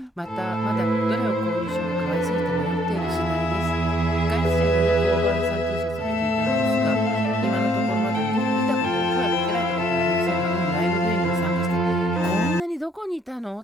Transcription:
0.26 cello A2, viola E4, violin A4 C5
0.75 violin B4
1.22 violin C5
1.67 cello F2, viola D4, violin A4 C5
2.13 violin B4
2.57 violin A4
3.00 cello E2, viola E4, violin G#4 E5
4.44 viola G#4, violin B4 E5
5.99 cello A2, viola A3, violin A4 E5
6.47 viola C4, violin C5
6.94 viola A3, violin A4
7.06 violin F5
7.15 violin E5
7.25 violin D5
7.33 violin E5
7.42 viola C4, violin C5 F5
7.90 viola A3, violin A4
8.15 violin G5
8.37 viola C4, violin C5 A5
8.85 cello F2, viola F4, violin A4 G5
9.32 viola E4, violin C5
9.55 violin F5
9.78 viola F4, violin A4 E5
10.26 viola E4, violin C5 F5
10.75 viola F4, violin A4
11.24 viola E4, violin C5
11.70 viola F4, violin A4
12.16 viola D#4, violin C5 A5

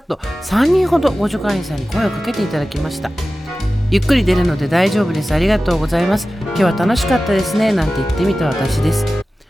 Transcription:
0.23 upright bass D#2, steel-string acoustic guitar D#3 A#3 C#4 F#4, trumpet section F#4 A#4 C#5 D#5, kick, ride
0.65 steel-string acoustic guitar D#3 A#3 C#4 F#4, hi-hat pedal, ride
0.95 grand piano C#4 F4 F#4 A#4
1.07 upright bass A#1, steel-string acoustic guitar D#3 A#3 C#4 F#4, kick, ride
1.37 grand piano C#4 F4 F#4 A#4
1.49 steel-string acoustic guitar D#3 A#3 C#4 F#4, cross-stick, hi-hat pedal, ride
1.77 upright bass A1, ride
1.91 upright bass A#1, steel-string acoustic guitar A#2 E3 G#3 C#4, trumpet section G#4 A#4 C#5 E5, kick, ride
2.34 steel-string acoustic guitar A#2 E3 G#3 C#4, grand piano C#4 E4 G#4 A#4, hi-hat pedal, ride
2.61 upright bass E2
2.75 upright bass D#2, steel-string acoustic guitar D#3 A#3 C#4 G4, grand piano C#4 F4 G4 C#5, kick, ride
3.17 upright bass D#2, steel-string acoustic guitar D#3 A#3 C#4 G4, cross-stick, hi-hat pedal, ride
3.46 trumpet section F#4 G#4 B4 F#5
3.59 upright bass G#1, steel-string acoustic guitar G#2 F#3 B3 D#4, kick, ride
4.02 steel-string acoustic guitar G#2 F#3 B3 D#4, hi-hat pedal, ride
4.30 trumpet section F#4 G#4 B4 D#5, ride
4.44 upright bass B1, steel-string acoustic guitar G#2 F#3 B3 D#4, kick, ride
4.86 steel-string acoustic guitar G#2 F#3 B3 D#4, grand piano D#4 F#4 A#4 B4, cross-stick, hi-hat pedal, ride
5.15 ride
5.28 upright bass F1, steel-string acoustic guitar F3 B3 D#4 G#4, kick, ride
5.58 grand piano D#4 G4 G#4 B4
5.71 steel-string acoustic guitar F3 B3 D#4 G#4, hi-hat pedal, ride
5.99 grand piano D4 F4 G#4 A#4, trumpet section F4 G#4 A#4 D5, ride
6.12 upright bass A#1, steel-string acoustic guitar A#2 G#3 D4 F4, mid tom
6.41 saxophone section G#3 D4 A#4, mid tom
6.46 saxophone section F4
6.55 steel-string acoustic guitar A#2 G#3 D4 F4, hi-hat pedal, high tom
6.83 high tom
6.96 upright bass D#2, steel-string acoustic guitar D#3 F#3 C#4 F4, trumpet section F#4 C#5 D#5 F5, kick, crash
7.01 saxophone section A#3 F4 F#4 C#5
7.38 upright bass E2, steel-string acoustic guitar D#3 F#3 C#4 F4, hi-hat pedal, ride
7.54 snare
7.68 snare
7.80 upright bass A#1, steel-string acoustic guitar D#3 F#3 C#4 F4, kick, ride
7.85 saxophone section G#3 C#4 F4 B4
8.09 grand piano F#3 A#3 C#4 F4, saxophone section F#3 C#4 F4 A#4, kick, ride
8.24 steel-string acoustic guitar D#3 F#3 C#4 F4, hi-hat pedal
8.51 saxophone section F3 A#3 C#4 G#4, trumpet section A4 C5 F#5 G#5, ride
8.64 upright bass G#1, steel-string acoustic guitar G#2 F#3 A3 C4, saxophone section F#3 D#4 G#4, kick, ride
8.69 saxophone section C4
9.06 steel-string acoustic guitar G#2 F#3 A3 C4, hi-hat pedal, ride

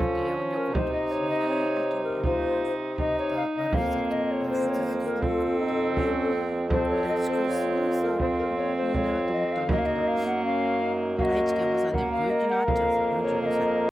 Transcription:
Already playing: bassoon F3, recorder A4
0.00 viola C#4, trombone F4, frame drum
0.37 trombone C#4
0.57 recorder A#4
0.74 bassoon C3, viola D#4, trombone D#4, recorder C5, frame drum
0.93 recorder D#5
1.11 recorder C#5
1.30 recorder D#5
1.49 recorder C#5
2.05 recorder A#4
2.23 viola D#4, trombone F4, recorder C5, frame drum
2.98 trombone D#4, viola D#4, recorder D#5, frame drum
3.19 recorder C#5
3.37 recorder F5
3.56 recorder D#5
3.72 bassoon F2, viola A#3, trombone C4, recorder F5, frame drum
4.11 recorder D#5
4.31 recorder C#5
4.47 viola A#3, recorder C5
4.68 recorder C#5
4.86 recorder C5
5.06 recorder A#4
5.21 viola C4, trombone F4, recorder A4, frame drum
5.59 trombone D#4
5.96 trombone C#4, frame drum
6.33 trombone C4
6.70 viola C4, trombone A4, recorder C5, frame drum
6.90 recorder C#5
7.09 recorder D#5
7.28 recorder C5
7.45 trombone F4, recorder C#5
8.02 recorder A#4
8.19 viola C4, recorder C5, frame drum
8.39 recorder A#4
8.57 recorder C#5
8.77 recorder C5
8.94 trombone F4, recorder C#5, frame drum
9.33 recorder D#5
9.52 recorder F5
9.69 bassoon F#2, viola A#3, trombone D#4, recorder D#5, frame drum
9.78 recorder F5
9.86 recorder D#5
10.07 recorder F5
10.26 recorder F#5
10.44 trombone C#4, recorder F5
10.81 trombone D#4
11.19 viola A#3, trombone F#4, recorder F5, frame drum
11.23 recorder D#5
11.56 trombone F#4
11.93 viola A#3, trombone A#4, recorder F#5, frame drum
12.12 recorder F5
12.30 recorder D#5
12.49 recorder F#5
12.66 bassoon F2, viola A#3, recorder F5, frame drum
13.23 recorder C#5
13.41 trombone A#4, recorder F5
13.46 recorder D#5

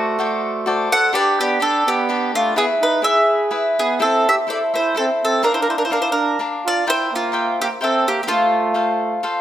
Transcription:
Already playing: trumpet A3, cavaquinho F#4 A4 C5 D5, mandolin F#4
0.19 cavaquinho F#4 A4 C5 D5
0.66 cavaquinho F#4 A4 C5 D5
0.92 trumpet A4, mandolin F#5
1.13 cavaquinho D4 G4 B4 D5, trumpet G4, mandolin D5
1.40 trumpet B3, mandolin G4
1.60 cavaquinho D4 G4 B4 D5, trumpet D4, mandolin A4
1.87 trumpet B3, mandolin G4
2.09 cavaquinho D4 G4 B4 D5
2.34 trumpet A3, mandolin F4
2.56 trumpet B3, cavaquinho E4 G#4 B4 E5, mandolin G#4
2.81 trumpet D#4, mandolin B4
3.02 cavaquinho E4 G#4 B4 E5, trumpet G#4, mandolin E5
3.51 cavaquinho E4 G#4 B4 E5
3.79 trumpet B3, mandolin G#4
3.99 trumpet C4, cavaquinho E4 A4 C5 E5, mandolin A4
4.29 trumpet G4, mandolin E5
4.47 cavaquinho E4 A4 C5 E5, mandolin D5
4.51 trumpet A4
4.74 trumpet E4, cavaquinho A4 C5 E5, mandolin C5
4.95 cavaquinho E4 A4 C5 E5, mandolin A4
4.99 trumpet C4
5.25 trumpet C4, mandolin A4
5.43 cavaquinho D4 A#4 D5 F5, trumpet D4, mandolin A#4
5.54 trumpet E4, mandolin C5
5.61 trumpet D4, mandolin A#4
5.69 trumpet E4, mandolin C5
5.78 trumpet D4, mandolin A#4
5.85 trumpet E4, mandolin C5
5.90 cavaquinho D4 A#4 D5 F5, trumpet D4, mandolin A#4
6.01 trumpet E4, mandolin C5
6.12 trumpet D4, mandolin A#4
6.39 cavaquinho D4 A#4 D5 F5
6.66 trumpet F4, mandolin D5
6.87 trumpet E4, cavaquinho A#4 C5 E5 G5, mandolin C5
7.13 trumpet A#3, mandolin F4
7.32 cavaquinho A#4 C5 E5 G5
7.61 trumpet A#3, mandolin G4
7.81 trumpet C4, mandolin A4, cavaquinho A#4 C5 E5 G5
8.08 trumpet A#3, mandolin G4
8.23 trumpet A#3, mandolin G4
8.27 trumpet A3, cavaquinho F4 A4 C5 F5, mandolin F4
8.74 cavaquinho F4 A4 C5 F5
9.23 cavaquinho F4 A4 C5 F5

